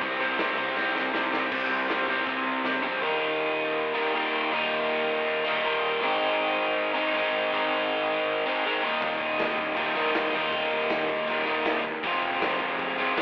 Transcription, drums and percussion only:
0.01 kick loud
0.01 open hi-hat medium
0.38 snare loud
0.38 open hi-hat medium
0.58 kick medium
0.77 kick loud
0.77 snare medium
0.96 snare medium
1.14 snare loud
1.34 snare loud
1.52 kick loud
1.52 crash loud
1.52 crash medium
1.89 snare loud
1.89 crash medium
2.08 kick medium
2.27 kick loud
2.27 crash medium
2.65 snare medium
2.83 floor tom loud
9.02 kick loud
9.02 crash medium
9.21 kick medium
9.39 snare loud
9.39 crash medium
9.58 kick medium
9.77 kick loud
9.77 crash medium
10.15 snare loud
10.15 crash medium
10.53 kick loud
10.53 crash medium
10.72 kick loud
10.90 snare loud
10.90 crash medium
11.09 kick medium
11.28 kick loud
11.28 crash medium
11.65 snare loud
11.65 crash medium
12.04 kick loud
12.04 crash medium
12.23 kick medium
12.42 snare loud
12.42 crash medium
12.60 kick medium
12.79 kick loud
12.79 crash medium
13.17 snare loud
13.17 crash medium

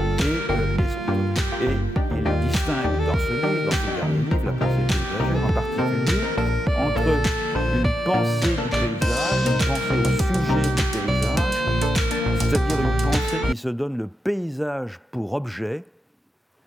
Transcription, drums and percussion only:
0.19 kick loud
0.19 snare medium
0.19 clap loud
0.78 kick loud
1.36 kick loud
1.36 snare medium
1.36 clap loud
1.96 kick loud
2.54 kick loud
2.54 snare medium
2.54 clap loud
3.14 kick loud
3.72 kick loud
3.72 snare medium
3.72 clap loud
4.31 kick loud
4.89 kick loud
4.89 snare medium
4.89 clap loud
5.49 kick loud
6.07 kick loud
6.07 snare medium
6.07 clap loud
6.67 kick loud
7.25 kick loud
7.25 snare medium
7.25 clap loud
7.84 kick loud
8.42 kick loud
8.42 snare medium
8.42 clap loud
8.73 clap medium
9.02 kick loud
9.02 closed hi-hat medium
9.02 crash loud
9.17 closed hi-hat medium
9.46 closed hi-hat medium
9.60 kick loud
9.60 snare medium
9.60 clap loud
9.60 closed hi-hat medium
9.75 closed hi-hat medium
10.05 closed hi-hat medium
10.19 kick loud
10.19 closed hi-hat medium
10.34 closed hi-hat medium
10.64 closed hi-hat medium
10.77 kick loud
10.77 snare medium
10.77 clap loud
10.77 closed hi-hat medium
10.93 closed hi-hat medium
11.23 closed hi-hat medium
11.37 kick loud
11.37 closed hi-hat medium
11.52 closed hi-hat medium
11.82 closed hi-hat medium
11.95 kick loud
11.95 snare medium
11.95 clap loud
11.95 closed hi-hat medium
12.11 closed hi-hat medium
12.40 closed hi-hat medium
12.55 kick loud
12.55 closed hi-hat medium
12.70 closed hi-hat medium
12.99 closed hi-hat medium
13.13 kick loud
13.13 snare medium
13.13 clap loud
13.13 closed hi-hat medium
13.28 closed hi-hat medium

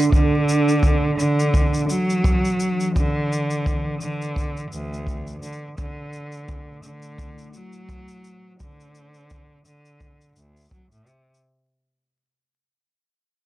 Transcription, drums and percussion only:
0.02 shaker medium
0.12 kick medium
0.12 shaker soft
0.49 shaker medium
0.69 shaker soft
0.83 kick medium
0.83 shaker medium
1.20 shaker medium
1.40 shaker soft
1.54 kick medium
1.54 shaker soft
1.74 shaker soft
1.90 shaker medium
2.10 shaker soft
2.24 kick medium
2.24 shaker medium
2.45 shaker soft
2.60 shaker medium
2.80 shaker soft
2.96 kick medium
2.96 shaker soft
3.33 shaker medium
3.51 shaker soft
3.66 kick medium
3.66 shaker soft
4.01 shaker medium
4.22 shaker soft
4.36 kick medium
4.36 shaker medium
4.57 shaker soft
4.73 shaker medium
4.93 shaker soft
5.07 kick medium
5.07 shaker medium
5.27 shaker soft
5.43 shaker medium
5.52 shaker soft
5.78 kick medium
5.78 shaker soft
6.13 shaker medium
6.32 shaker soft
6.48 kick medium
6.48 shaker medium
6.83 shaker medium
7.02 shaker soft
7.18 kick medium
7.18 shaker soft
7.38 shaker soft
7.54 shaker medium
7.73 shaker soft
7.89 kick medium
7.89 shaker medium
8.08 shaker soft
8.24 shaker medium
8.60 kick medium
8.60 shaker soft
8.80 shaker soft
8.95 shaker medium
9.14 shaker soft
9.30 kick medium
9.30 shaker soft
9.65 shaker medium
9.85 shaker soft
10.01 kick medium
10.01 shaker soft
10.21 shaker soft
10.36 shaker medium
10.57 shaker soft
10.60 shaker soft
10.64 shaker soft
10.68 kick medium
10.68 shaker soft
10.92 shaker soft
11.07 shaker medium
11.35 shaker soft

